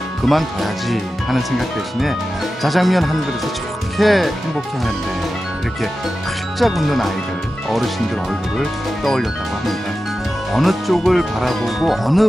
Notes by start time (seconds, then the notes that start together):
Already playing: F#3 C#6
0.00 C#5
0.17 C#2, kick, snare, ride
0.28 E5
0.38 C#3 F#3 A3 C#4 A4, snare, ride
0.49 G#4
0.58 C#3 F#3 A3 C#4 A4, snare, ride
0.69 B4
0.78 C#5, ride
0.90 F#4
0.99 G#4, snare, ride
1.10 F#4
1.19 B1 C#5 B5, kick, ride
1.31 B4
1.38 B2 F#3 A3 D#4 C#5, snare, ride
1.59 B2 F#3 A3 D#4 A4, snare, ride
1.71 D#5
1.79 B4 E6, ride
2.00 F#2 D#6, kick, ride
2.10 D#5
2.20 B2 F#3 A3 D#4 A4, ride
2.30 G#4
2.40 B2 F#3 A3 D#4 A4 F#6, snare, ride
2.52 B4
2.59 C#5 G#6, ride
2.73 F#4
2.80 G#4 E6, snare, ride
2.94 F#4
3.01 B1 C#5 D#6, kick, ride
3.13 B4
3.22 B2 F#3 A3 D#4 C#5 D#6, ride
3.41 B2 F#3 A3 D#4 A4 C#6, snare, ride
3.53 D#5
3.62 B4, ride
3.81 F#2, kick, snare, ride
3.93 D#5
4.01 B2 F#3 A3 D#4 A4, ride
4.15 G#4
4.22 B2 F#3 A3 D#4 A4, snare, ride
4.34 B4
4.42 C#5, ride
4.55 F#4
4.63 G#4, ride
4.76 F#4
4.82 F#1 C#5 C#6, kick, crash
4.94 B4
5.03 C#3 F#3 A3 C#4 C#5, snare, ride
5.22 F#2 C#3 F#3 A3 C#4, snare, ride
5.26 A4
5.35 E5
5.41 F#6, ride
5.45 C#5
5.62 C#2, kick, ride
5.67 E6
5.75 E5
5.82 C#3 F#3 A3 C#4 A4, ride
5.96 G#4
6.03 F#2 C#3 F#3 A3 C#4 A4 F#6, snare, ride
6.15 B4
6.23 C#5 G#6, ride
6.36 F#4
6.42 E6, ride
6.47 G#4
6.57 F#4
6.62 F#1 D#6, kick, ride
6.67 C#5
6.77 B4
6.83 C#3 F#3 A3 C#4, snare, ride
6.88 C#5
7.01 F#2 C#3 F#3 A3 C#4 C#6, snare, ride
7.07 A4
7.17 E5
7.23 ride
7.27 C#5
7.42 C#2, kick, ride
7.58 E5
7.62 C#3 F#3 A3 C#4, ride
7.67 A4
7.79 G#4
7.83 F#2 C#3 F#3 A3 C#4, snare, ride
7.88 A4
7.97 B4
8.03 ride
8.08 C#5
8.17 F#4
8.24 G#4, ride
8.37 F#4
8.43 G#1 C#5 D#6, kick, ride
8.56 B4
8.65 D#3 G#3 B3 D#4 C#5, ride
8.84 G#2 D#3 G#3 B3 D#4 G#4, snare, ride
8.96 D#5
9.04 B4 G#6, snare, ride
9.25 D#2 F#6, kick, ride
9.36 D#5
9.45 D#3 G#3 B3 D#4 G#4, ride
9.55 F#4
9.65 G#2 D#3 G#3 B3 D#4 G#4 G#6, snare, ride
9.76 B4
9.86 C#5, snare, ride
9.95 F#4
10.05 G#4 F#6, ride
10.17 F#4
10.24 G#1 C#5, kick, ride
10.30 B5
10.35 B4
10.45 D#3 G#3 B3 D#4 C#5, ride
10.64 G#2 D#3 G#3 B3 D#4 G#4, snare, ride
10.76 D#5
10.85 B4, snare, ride
11.06 D#2, kick, ride
11.15 D#5
11.25 D#3 G#3 B3 D#4 G#4, ride
11.36 F#4
11.46 G#2 D#3 G#3 B3 D#4 G#4 G#6, snare, ride
11.56 B4
11.66 C#5 D#6, ride
11.75 F#4, kick
11.85 G#4, kick
11.90 F#6
11.96 F#4, floor tom